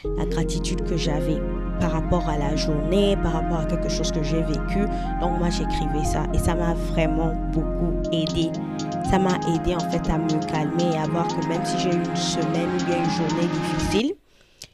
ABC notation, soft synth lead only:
X:1
M:4/4
L:1/16
Q:1/4=120
K:Fm
V:1 name="Soft synth lead"
A2 B4 A2 c4 e4 | f3 e3 e2 f4 e4 | e4 f4 g2 a4 g2 | f2 e4 e2 f4 e4 |
e4 f4 g2 a2 f4 | f4 g4 a2 b2 f4 | f4 g4 a2 b2 a4 |]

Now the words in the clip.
la gratitude que j'avais par rapport à la journée, par rapport à quelque chose que j'ai vécu. Donc moi, j'écrivais ça et ça m'a vraiment beaucoup aidé. Ça m'a aidé en fait à me calmer et à voir que même si j'ai une semaine ou bien une journée difficile,